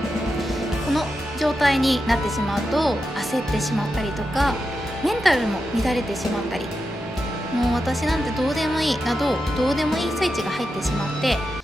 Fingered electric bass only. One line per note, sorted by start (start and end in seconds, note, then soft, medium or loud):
0.00 0.53 D2 loud
0.72 1.14 D2 medium
1.19 1.61 D2 medium
1.64 2.06 D2 medium
2.10 2.52 D2 medium
2.56 2.98 D2 medium
3.02 3.45 C3 loud
3.48 3.91 D3 loud
3.94 4.37 A1 medium
4.40 4.83 C2 loud
4.85 5.28 C2 medium
5.33 5.75 C2 loud
5.79 6.21 C2 medium
6.24 6.67 C2 medium
6.71 7.13 A2 loud
7.18 7.59 C3 loud
7.63 8.05 E2 medium
8.09 8.51 D2 loud
8.54 8.97 D2 loud
9.00 9.43 D2 medium
9.47 9.89 D2 medium
9.92 10.35 D2 loud
10.39 10.81 C3 loud
10.85 11.27 D3 loud
11.31 11.60 A1 medium